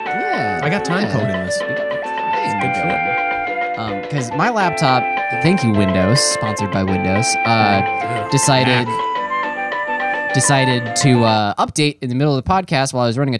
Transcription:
<<
  \new Staff \with { instrumentName = "Flute" } { \time 4/4 \key d \dorian \tempo 4 = 106 fis''4. r8 e''8 d''4 a''8~ | a''8 g''4. f''4 r8 a''8 | g''2 e''8 d''4 a''8 | g''2 f''8 a''4 b''8~ |
b''16 c'''16 a''16 g''16 b''16 a''16 g''16 a''16 g''16 b''16 a''16 r16 f''8 a''8 | }
  \new Staff \with { instrumentName = "Flute" } { \time 4/4 \key d \dorian d''4 d''2. | f''2.~ f''8 r8 | e''4 d''8 c''2~ c''8 | e''4 d''8 c''2 r8 |
d''1 | }
  \new Staff \with { instrumentName = "Nylon-string guitar" } { \time 4/4 \key d \dorian << { <a c' fis'>8 <a c' fis'>8. <a c' fis'>8. <a c' fis'>8 r16 <a c' fis'>8. <a c' fis'>8 | <d' f' b'>16 r16 <d' f' b'>8 r16 <d' f' b'>8. <d' f' b'>8. <d' f' b'>8. <d' f' b'>16 r16 | <c' f' a'>8 <c' f' a'>8 r16 <c' f' a'>8. <c' f' a'>8. <c' f' a'>8. <c' f' a'>16 r16 | <c' e' a'>8 <c' e' a'>8 r16 <c' e' a'>8. <c' e' a'>8. <c' e' a'>8. <c' e' a'>8 |
<f b d'>8 <f b d'>8 r16 <f b d'>8. <f b d'>8. <f b d'>8. <f b d'>8 | } \\ { d4 a,4 d4 a,4 | g4 d4 g4 d4 | d4 a,4 d4 a,4 | f4 c4 f4 c4 |
g,4 d4 g,4 d4 | } >> }
  \new DrumStaff \with { instrumentName = "Drums" } \drummode { \time 4/4 <hh bd ss>8 <hh ss>16 bd16 <hh bd ss>8 <hh ss>16 <bd ss>16 <hh bd>16 ss16 hh16 <bd ss>16 <hh bd>16 <hh ss>16 hh16 <bd ss>16 | <hh bd ss>8 <hh ss>16 <hh bd>16 <hh bd ss>8 <hh ss>16 <bd ss>16 <hh bd>16 <hh ss>16 hh16 <bd ss>16 <hh bd>16 <hh ss>16 hh16 <hh bd ss>16 | <hh bd ss>8 <hh ss>16 bd16 <hh bd ss>8 <hh ss>16 <bd ss>16 <hh bd>16 ss16 hh16 <bd ss>16 <hh bd>16 <hh ss>16 hh16 <bd ss>16 | <hh bd ss>8 <hh ss>16 <hh bd>16 <hh bd ss>8 <hh ss>16 <bd ss>16 <hh bd>16 <hh ss>16 hh16 <bd ss>16 <hh bd>16 <hh ss>16 hh16 <hh bd ss>16 |
<hh bd ss>8 <hh ss>16 bd16 <hh bd ss>8 <hh ss>16 <bd ss>16 <hh bd>16 ss16 hh16 <bd ss>16 <hh bd>16 <hh ss>16 hh16 <bd ss>16 | }
>>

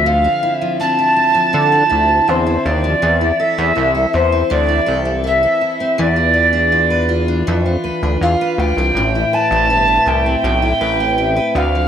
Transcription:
<<
  \new Staff \with { instrumentName = "Recorder" } { \time 4/4 \key a \minor \tempo 4 = 81 f''8 r8 a''2 c''8 d''8~ | d''8 e''4 c''8 d''8 r8 e''4 | d''4. r4. f''8 g''8~ | g''8 a''4 g''2 f''8 | }
  \new Staff \with { instrumentName = "Steel-string acoustic guitar" } { \time 4/4 \key a \minor <d f>16 c'16 e'16 f16 c'16 e'16 c'16 f16 d16 c'16 e'8 c'16 e'16 c'16 f16 | e16 e'16 a'16 c'16 e'16 a'16 e'16 c'16 e16 e'16 a'16 c'16 e'16 a'16 e'16 c'16 | e16 f'16 b'16 d'16 f'16 b'16 f'16 d'16 e16 f'16 b'16 d'16 f'16 b'16 f'16 d'16 | a,16 e'16 b'16 c'16 e'16 b'16 e'16 c'16 a,16 e'16 b'16 c'16 e'16 b'16 d16 f16 | }
  \new Staff \with { instrumentName = "Analog synth bass" } { \clef bass \time 4/4 \key a \minor d,8 r4. d8 d,8 e,8 ees,8 | e,8 r16 e,16 c,8 e,8 d,8 c,4 r8 | e,2 f,8 d,16 d,16 e,16 r16 d,16 c,16 | a,,8 r16 a,,16 g,,8 c,8 b,,8 a,,4 d,8 | }
>>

